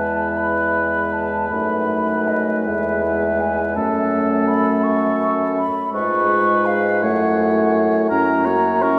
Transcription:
Already playing: E2 G#3 E4 B4
0.00 A5
0.37 B5
1.13 A5
1.50 F#2 A3 D#4 B5
2.28 D#5
2.66 E2 G#3 E4 E5
3.41 G#5
3.76 F#2 A3 C#4 A4 A5
4.48 B5
4.84 C#6
5.57 B5
5.92 G#2 G#3 F4 B4 C#6
6.66 F5
7.01 F#2 A3 E4 C#5 F#5
8.09 F#2 C#4 E4 A#4 A#5
8.45 A#3 F#4 C#5
8.82 C#4 E4 A#4 C#6

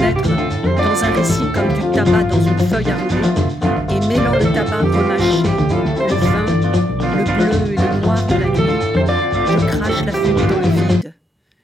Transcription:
Already playing: A3 C4
0.00 F2 C3 F4
0.11 muted clean electric guitar stroke, kick, closed hi-hat
0.15 G2 G4
0.23 D2 E3 A4, muted clean electric guitar stroke, closed hi-hat, shekere
0.28 A2 A4
0.38 D3 C4 F4, shekere
0.50 muted clean electric guitar stroke, closed hi-hat, shekere
0.63 F2 C3 D3 C5, closed hi-hat
0.67 C5
0.76 D3 A3 C4 F4 D5, open hi-hat, shekere
0.80 D5
0.90 C4 F4, closed hi-hat
1.02 A3 C4 F4, kick, closed hi-hat, shekere
1.16 C3 E3 F3 C4 E4 C5, muted clean electric guitar stroke, closed hi-hat, shekere
1.28 A2 A4, muted clean electric guitar stroke, kick, snare, closed hi-hat, shekere
1.41 D2 D3, closed hi-hat, shekere
1.54 G2 F3 A3 C4 E4 F4 G4, closed hi-hat, shekere
1.68 D2, muted clean electric guitar stroke, snare
1.80 F2 F3 C4 D4 F4, muted clean electric guitar stroke, closed hi-hat, shekere
1.94 G2 C3, muted clean electric guitar stroke, closed hi-hat, shekere
2.06 G1 F3 B3 D4 F4, kick, closed hi-hat, shekere
2.20 muted clean electric guitar stroke, kick, closed hi-hat
2.31 G1 E3, muted clean electric guitar stroke, snare, closed hi-hat, shekere
2.45 B3 D4 F4, snare, shekere
2.57 F3, muted clean electric guitar stroke, closed hi-hat, shekere
2.71 B1, snare
2.83 D3 F3 B3 D4 F4, open hi-hat, shekere
2.97 B3 F4, muted clean electric guitar stroke, snare, closed hi-hat
3.09 F3 B3 D4, muted clean electric guitar stroke, kick, closed hi-hat, shekere
3.23 F3 A3 B3 F4, muted clean electric guitar stroke, snare, closed hi-hat, shekere
3.36 F1 D3, muted clean electric guitar stroke, snare, closed hi-hat, shekere
3.49 closed hi-hat, shekere
3.61 G2 D3 F3 A3 B3 D4 F4, closed hi-hat, shekere
3.76 G1, muted clean electric guitar stroke, kick, closed hi-hat
3.88 G1 A3 B3 F4, muted clean electric guitar stroke, closed hi-hat, shekere
4.02 muted clean electric guitar stroke, shekere
4.15 D2 C3 D3 F3 A3 C4 F4 D5, kick, closed hi-hat, shekere
4.20 D5
4.28 C3, muted clean electric guitar stroke, kick, closed hi-hat
4.33 C5
4.40 D2 A2 E3, muted clean electric guitar stroke, snare, closed hi-hat, shekere
4.44 A4
4.54 D3 A3 C4 F4, snare, shekere
4.66 muted clean electric guitar stroke, closed hi-hat, shekere
4.80 F2 G2 D3 G4, closed hi-hat
4.92 F3 A3 C4 F4, open hi-hat, shekere
5.07 A3 C4 F4, closed hi-hat
5.18 F2 F3 A3 C4 F4, kick, closed hi-hat, shekere
5.31 E3 F3 C4 E4, muted clean electric guitar stroke, closed hi-hat, shekere
5.44 G2 G4, muted clean electric guitar stroke, kick, snare, closed hi-hat, shekere
5.48 G4
5.58 D2 D3, snare, closed hi-hat, shekere
5.69 A2 F3 C4 E4 F4 A4, muted clean electric guitar stroke, closed hi-hat, shekere
5.73 A4
5.85 D2, muted clean electric guitar stroke, snare
5.95 C3 F3 C4 E4 C5, muted clean electric guitar stroke, closed hi-hat, shekere
6.00 C5
6.09 G2 C3 D3 D5, muted clean electric guitar stroke, closed hi-hat, shekere
6.22 G1 F3 B3 D4 F4, kick, closed hi-hat, shekere
6.36 muted clean electric guitar stroke, kick, closed hi-hat
6.47 G1 E3, muted clean electric guitar stroke, snare, closed hi-hat, shekere
6.62 B3 D4 F4, shekere
6.74 F3, muted clean electric guitar stroke, closed hi-hat, shekere
6.89 B1
7.00 D3 F3 B3 D4 F4, open hi-hat, shekere
7.13 D3 F4, muted clean electric guitar stroke, closed hi-hat
7.17 B3
7.26 F3 B3 D4 F4, kick, closed hi-hat, shekere
7.39 F3 A3 B3 F4, muted clean electric guitar stroke, snare, closed hi-hat, shekere
7.51 F1 D3, muted clean electric guitar stroke, kick, snare, closed hi-hat, shekere
7.65 muted fingered electric bass stroke, closed hi-hat, shekere
7.77 G2 A3 B3 D4 F4, snare, closed hi-hat, shekere
7.90 G1, muted clean electric guitar stroke, snare, closed hi-hat
8.03 G1 F3 A3 B3 F4, muted clean electric guitar stroke, closed hi-hat, shekere
8.17 muted clean electric guitar stroke, shekere
8.28 D2 F2 C3 A3 C4 F4, kick, closed hi-hat, shekere
8.42 G2 G4, muted clean electric guitar stroke, kick, closed hi-hat
8.47 G4
8.55 D2 A2 E3 A4, muted clean electric guitar stroke, snare, closed hi-hat, shekere
8.60 A4
8.68 D3 F4, muted clean electric guitar stroke, shekere
8.80 muted clean electric guitar stroke, closed hi-hat, shekere
8.94 F2 C3 D3 C5, closed hi-hat
9.00 C5
9.06 D3 C4 F4 D5, open hi-hat, shekere
9.11 D5
9.19 C4 F4, closed hi-hat
9.31 A3, kick, closed hi-hat, shekere
9.35 C4 F4
9.45 E3 F3 C4 E4 G4, muted clean electric guitar stroke, closed hi-hat, shekere
9.50 G2 G4
9.57 muted clean electric guitar stroke, kick, snare, closed hi-hat, shekere
9.62 A2 A4
9.71 D2 D3, closed hi-hat, shekere
9.84 F3 A3 C4 G4, muted clean electric guitar stroke, closed hi-hat, shekere
9.89 A2 A4
9.99 D2, muted clean electric guitar stroke
10.10 F3 C4 E4 G4, muted clean electric guitar stroke, closed hi-hat, shekere
10.15 G2 G4
10.24 D2 A2, muted clean electric guitar stroke, snare, closed hi-hat, shekere
10.36 G1 D3 F3 B3 D4 F4, kick, snare, shekere
10.50 muted fingered electric bass stroke, muted clean electric guitar stroke, snare
10.63 G1 E3, muted clean electric guitar stroke, snare, shekere
10.77 B3 D4 F4, snare, shekere
10.89 F3, snare, shekere

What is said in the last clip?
être dans un récit comme du tabac dans une feuille à rouler, et mêlant le tabac remâché, le vin, le bleu et le noir de la nuit, je crache la fumée dans le vide.